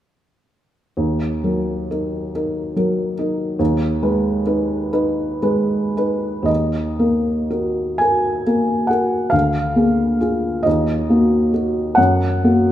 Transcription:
0.97 D#2
1.44 F#3 A#4
1.91 D#4 A#4
2.35 D#4 A#4
2.76 F#3 A#4
3.19 D#4 A#4
3.59 D#2
4.03 G#3 B4
4.46 D#4 B4
4.93 D#4 B4
5.43 G#3 B4
5.97 D#4 B4
6.43 D#2 D#5
6.99 A#3 A#4
7.50 F#4 A#4
7.98 F#4 A#4 G#5
8.47 A#3 A#4
8.87 F#4 A#4 F#5
9.30 D2 F5
9.76 A#3 G#4
10.21 F4 G#4
10.63 D#2 D#5
11.10 A#3 F#4
11.54 F#4
11.95 F#2 F#5
12.44 A#3 F#4

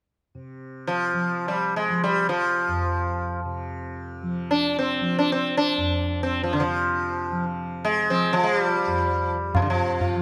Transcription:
0.35 C3
0.87 F3
1.13 F3
1.48 G3
1.76 G#3
1.90 F3
2.04 G3
2.29 F3
2.68 F2
3.45 C3
4.23 F3
4.51 D4
4.79 C4
5.01 F3
5.19 D4
5.32 C4
5.57 D4
5.78 F2
6.23 C4
6.43 F3
6.53 C3 D3
6.60 F3
7.31 F3
7.85 G#3
8.10 F3 C4
8.33 F3
8.43 G#3
8.57 G3
8.87 F2
9.53 C3 F3, tabla na, tabla ge
9.62 D3
9.70 F3
10.01 F4, tabla tin, tabla ge
10.16 F3

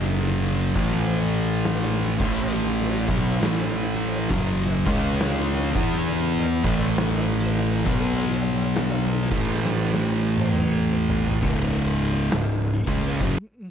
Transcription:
Already playing: F#1 F#2 C#3 F#3
0.43 open hi-hat
0.76 A1 A2 E3 A3, kick, open hi-hat
1.32 open hi-hat
1.64 snare, open hi-hat
2.20 A1 A2 E3 A3, kick, open hi-hat
2.53 open hi-hat
2.82 snare
3.09 B1 B2 F#3 B3, kick, open hi-hat
3.41 A1 A2 E3 A3, snare, open hi-hat
3.98 open hi-hat
4.30 F#1 F#2 C#3 F#3, kick, open hi-hat
4.85 C#2 C#3 G#3 C#4, kick, open hi-hat
5.20 snare, open hi-hat
5.74 E2 E3 B3 E4, kick, open hi-hat
5.93 snare
6.09 open hi-hat
6.64 A1 A2 E3 A3, kick, open hi-hat
6.97 snare, open hi-hat
7.54 open hi-hat
7.86 B1 B2 F#3 B3, kick, open hi-hat
8.43 open hi-hat
8.76 snare, open hi-hat
9.31 A1 A2 E3 A3, kick, crash
9.65 snare
9.94 snare
10.37 high tom
10.54 mid tom
11.10 floor tom
11.27 floor tom
11.43 C#1 C#2 G#2 C#3, kick, open hi-hat
11.99 open hi-hat
12.31 C#1 C#2 G#2, snare, open hi-hat
12.87 C#2 C#3 G#3 C#4, kick, open hi-hat
13.20 F#1 F#2 C#3 F#3, kick, open hi-hat

